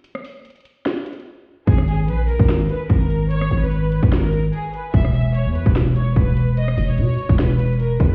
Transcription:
<<
  \new Staff \with { instrumentName = "Violin section" } { \time 4/4 \key gis \minor \tempo 4 = 147 r1 | gis'8 gis'8 b'8 ais'8 r8 b'8 ais'4 | cis''8. b'4~ b'16 ais'4 gis'8 b'8 | e''8 e''8 cis''8 b'8 r8 cis''8 b'4 |
dis''8. cis''4~ cis''16 b'4 ais'8 b'8 | }
  \new Staff \with { instrumentName = "808-style bass" } { \clef bass \time 4/4 \key gis \minor r1 | gis,,4 ais,,8. gis,,8. r8 gis,,4~ | gis,,8 gis,,4~ gis,,16 gis,,4~ gis,,16 r4 | e,,4~ e,,16 e,8 e,,4~ e,,16 e,,4~ |
e,,8 e,,8 b,16 r8 e,,4.~ e,,16 e,8 | }
  \new DrumStaff \with { instrumentName = "Drums" } \drummode { \time 4/4 hh16 ss16 hho8 hh32 hh32 hh32 hh32 hh8 \tuplet 3/2 { <hh sn>16 r16 r16 hh16 hh16 hh16 } r4 | <hh bd>16 ss16 hh8 hh8 hh16 bd16 <hh ss sn>8 hh8 <hh bd>8 hh8 | hh16 ss16 hh8 hh8 hh16 bd16 <hh ss sn>8 hh8 hh8 hh8 | <hh bd>16 ss16 hh8 hh8 hh16 bd16 <hh ss sn>8 hh8 <hh bd>8 hh8 |
hh16 ss16 hho8 hh32 hh32 hh32 hh32 hh16 bd16 \tuplet 3/2 { <hh sn>16 r16 r16 hh16 hh16 hh16 } hh8 <hh bd>8 | }
>>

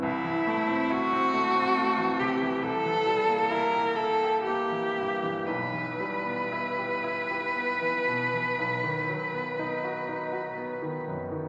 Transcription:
<<
  \new Staff \with { instrumentName = "Cello" } { \time 12/8 \key e \minor \tempo 4. = 41 e'4 fis'4. g'8 a'4 bes'8 a'8 g'4 | b'1~ b'4. r8 | }
  \new Staff \with { instrumentName = "Grand piano" } { \time 12/8 \key e \minor c,16 e16 a16 c'16 e'16 c'16 a16 c'16 a16 e16 c16 e16 c,16 e16 g16 bes16 e'16 g'16 e'16 g'16 bes16 e16 g,16 e16 | b,,16 e16 g16 b16 e'16 g'16 e'16 g'16 b16 e16 b,16 e16 b,,16 dis16 fis16 b16 dis'16 fis'16 dis'16 fis'16 b16 dis16 fis,16 dis16 | }
>>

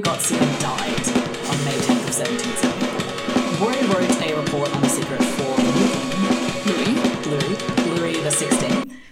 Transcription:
<<
  \new Staff \with { instrumentName = "Synth texture" } { \time 4/4 \key gis \minor \tempo 4 = 163 <cis'' cis'''>1~ | <cis'' cis'''>1~ | <cis'' cis'''>1~ | <cis'' cis'''>1~ |
<cis'' cis'''>1~ | <cis'' cis'''>1 | }
  \new Staff \with { instrumentName = "Ambient pad" } { \time 4/4 \key gis \minor <b fis' gis' ais'>1~ | <b fis' gis' ais'>1 | <cis' dis' e' b'>1~ | <cis' dis' e' b'>1 |
<b fis' gis' ais'>1~ | <b fis' gis' ais'>1 | }
  \new DrumStaff \with { instrumentName = "Drums" } \drummode { \time 4/4 <bd cymr>16 cymr16 cymr16 sn16 <hho sn>16 sn16 <bd cymr>8 cymr16 sn16 <bd cymr>16 sn16 <cymr sn>16 bd16 cymr8 | <bd cymr>8 cymr16 bd16 <cymr sn>8 <bd cymr>8 cymr8 cymr8 <cymr sn>16 bd16 <cymr sn>8 | <bd cymr>16 cymr16 cymr16 sn16 <hho sn>16 sn16 <bd cymr>8 cymr16 sn16 <bd cymr>16 sn16 <cymr sn>16 bd16 cymr8 | <bd cymr>8 cymr16 bd16 <cymr sn>8 <bd cymr>8 <hho sn>16 sn16 <bd cymr>8 <hho sn>32 <hho sn>32 <hho sn>16 <hho sn>32 <hho sn>32 <hho sn>16 |
<bd cymr>16 cymr16 cymr16 sn16 <hho sn>16 sn16 <bd cymr>8 cymr16 sn16 <bd cymr>16 sn16 <cymr sn>16 bd16 cymr8 | <bd cymr>8 cymr16 bd16 <cymr sn>8 <bd cymr>8 cymr8 cymr8 <cymr sn>16 bd16 <cymr sn>8 | }
>>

